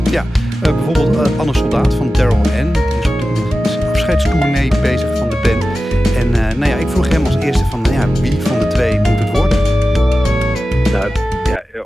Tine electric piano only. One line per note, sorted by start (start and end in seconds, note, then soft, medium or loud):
0.65 0.89 F3 medium
0.65 0.89 A#3 medium
0.65 0.89 D#4 medium
0.65 0.89 G#4 medium
0.95 1.43 F3 medium
0.95 1.43 A#3 medium
0.95 1.43 D#4 medium
0.95 1.43 A#4 medium
1.56 2.49 F3 medium
1.56 2.49 A#3 medium
1.56 2.49 D#4 medium
1.56 2.49 G#4 medium
2.15 2.30 G#5 medium
2.32 2.44 F5 medium
2.45 2.73 D#5 medium
2.75 3.03 C#5 medium
3.05 3.99 F3 medium
3.05 3.99 A#3 medium
3.05 3.99 D#4 medium
3.05 3.99 G#4 medium
4.25 5.19 F3 medium
4.25 5.19 A#3 medium
4.25 5.19 D#4 medium
4.25 5.19 G#4 medium
5.45 6.39 F#3 medium
5.45 6.39 B3 soft
5.45 6.39 E4 medium
5.45 6.39 G#4 medium
6.65 7.59 F#3 medium
6.65 7.59 B3 medium
6.65 7.59 E4 medium
6.65 7.59 G#4 medium
6.96 7.23 C#5 medium
7.26 7.41 E5 medium
7.42 7.54 F#5 medium
7.56 7.84 A5 medium
7.85 8.80 F3 medium
7.85 8.79 A#3 medium
7.85 8.79 D#4 medium
7.85 8.80 G#4 medium
9.06 9.96 F3 medium
9.06 9.96 A#3 medium
9.06 9.96 D#4 medium
9.06 9.96 G#4 medium
9.95 10.92 F#3 medium
9.95 10.92 B3 medium
9.95 10.93 E4 medium
9.95 10.93 A4 medium
11.45 11.56 F#3 medium
11.45 11.56 B3 medium
11.45 11.56 E4 medium
11.45 11.56 A4 medium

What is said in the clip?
Ja, eh, bijvoorbeeld eh, Anne Soldaat van Daryl N. Die is op dit moment met zijn afscheidstournee bezig van de band. En eh, nou ja, ik vroeg hem als eerste van, nou ja, wie van de twee moet het worden? Nou, ja,